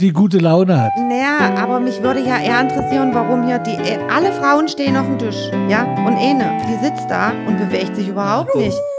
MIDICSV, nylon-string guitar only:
0, 0, Header, 1, 2, 480
1, 0, Start_track
1, 0, Key_signature, 1, "major"
1, 0, Tempo, 434468
1, 1537, Time_signature, 4, 2, 24, 8
1, 9153, End_track
2, 0, Start_track
2, 0, Title_t, "Nylon-string guitar"
2, 0, Program_c, 0, 24
2, 1534, Note_on_c, 0, 55, 66
2, 1537, Note_on_c, 0, 59, 51
2, 1543, Note_on_c, 0, 66, 54
2, 1546, Note_on_c, 0, 69, 61
2, 2219, Note_off_c, 0, 59, 0
2, 2222, Note_off_c, 0, 66, 0
2, 2223, Note_off_c, 0, 69, 0
2, 2247, Note_on_c, 0, 59, 51
2, 2256, Note_on_c, 0, 66, 56
2, 2258, Note_on_c, 0, 69, 55
2, 2473, Note_off_c, 0, 55, 0
2, 2485, Note_on_c, 0, 50, 65
2, 2696, Note_off_c, 0, 59, 0
2, 2697, Note_off_c, 0, 66, 0
2, 2700, Note_off_c, 0, 69, 0
2, 2721, Note_on_c, 0, 59, 54
2, 2727, Note_on_c, 0, 66, 52
2, 2732, Note_on_c, 0, 69, 63
2, 3172, Note_off_c, 0, 59, 0
2, 3174, Note_off_c, 0, 66, 0
2, 3177, Note_off_c, 0, 69, 0
2, 3208, Note_on_c, 0, 62, 62
2, 3222, Note_on_c, 0, 68, 60
2, 3428, Note_off_c, 0, 50, 0
2, 3449, Note_on_c, 0, 52, 65
2, 4136, Note_off_c, 0, 62, 0
2, 4142, Note_off_c, 0, 68, 0
2, 4172, Note_on_c, 0, 62, 61
2, 4181, Note_on_c, 0, 65, 52
2, 4189, Note_on_c, 0, 68, 64
2, 4390, Note_off_c, 0, 52, 0
2, 4416, Note_on_c, 0, 47, 65
2, 4618, Note_off_c, 0, 62, 0
2, 4620, Note_off_c, 0, 65, 0
2, 4626, Note_off_c, 0, 68, 0
2, 4650, Note_on_c, 0, 62, 57
2, 4655, Note_on_c, 0, 65, 53
2, 4657, Note_on_c, 0, 68, 56
2, 4874, Note_off_c, 0, 47, 0
2, 5337, Note_off_c, 0, 62, 0
2, 5338, Note_off_c, 0, 65, 0
2, 5340, Note_off_c, 0, 68, 0
2, 5371, Note_on_c, 0, 45, 69
2, 5376, Note_on_c, 0, 55, 52
2, 5377, Note_on_c, 0, 60, 59
2, 5384, Note_on_c, 0, 62, 63
2, 6058, Note_off_c, 0, 55, 0
2, 6061, Note_off_c, 0, 60, 0
2, 6062, Note_off_c, 0, 62, 0
2, 6098, Note_on_c, 0, 55, 59
2, 6104, Note_on_c, 0, 60, 60
2, 6108, Note_on_c, 0, 62, 59
2, 6311, Note_off_c, 0, 45, 0
2, 6340, Note_on_c, 0, 52, 63
2, 6540, Note_off_c, 0, 55, 0
2, 6543, Note_off_c, 0, 60, 0
2, 6545, Note_off_c, 0, 62, 0
2, 6586, Note_on_c, 0, 55, 56
2, 6590, Note_on_c, 0, 60, 53
2, 6594, Note_on_c, 0, 62, 61
2, 7024, Note_off_c, 0, 55, 0
2, 7026, Note_off_c, 0, 62, 0
2, 7027, Note_off_c, 0, 60, 0
2, 7063, Note_on_c, 0, 57, 58
2, 7079, Note_on_c, 0, 63, 57
2, 7275, Note_off_c, 0, 52, 0
2, 7307, Note_on_c, 0, 47, 69
2, 7982, Note_off_c, 0, 57, 0
2, 7989, Note_off_c, 0, 63, 0
2, 8029, Note_on_c, 0, 57, 53
2, 8034, Note_on_c, 0, 60, 56
2, 8041, Note_on_c, 0, 63, 62
2, 8238, Note_off_c, 0, 47, 0
2, 8279, Note_on_c, 0, 54, 63
2, 8464, Note_off_c, 0, 57, 0
2, 8467, Note_off_c, 0, 60, 0
2, 8470, Note_off_c, 0, 63, 0
2, 8503, Note_on_c, 0, 57, 52
2, 8510, Note_on_c, 0, 60, 54
2, 8514, Note_on_c, 0, 63, 55
2, 9153, Note_off_c, 0, 54, 0
2, 9153, Note_off_c, 0, 57, 0
2, 9153, Note_off_c, 0, 60, 0
2, 9153, Note_off_c, 0, 63, 0
2, 9153, End_track
0, 0, End_of_file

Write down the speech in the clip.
die gute Laune hat. Naja, aber mich würde ja eher interessieren, warum hier die äh, alle Frauen stehen auf dem Tisch, ja? Und eine, die sitzt da und bewegt sich überhaupt nicht.